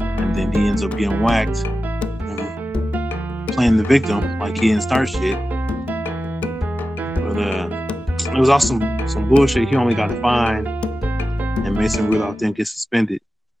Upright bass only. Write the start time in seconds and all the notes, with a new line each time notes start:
Already playing: F1
0.73 C2
1.28 A1
2.20 E2
2.74 D2
3.66 F2
4.22 F2
5.13 C2
5.68 E2
6.61 E2
7.16 E2
8.07 E2
8.63 C2
9.54 G2
10.10 D2
11.01 A1
11.57 E1
11.93 E2
12.12 E2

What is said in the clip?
and then he ends up getting whacked and playing the victim like he didn't start shit. But uh, it was also some, some bullshit. He only got a fine, and Mason Rudolph didn't get suspended.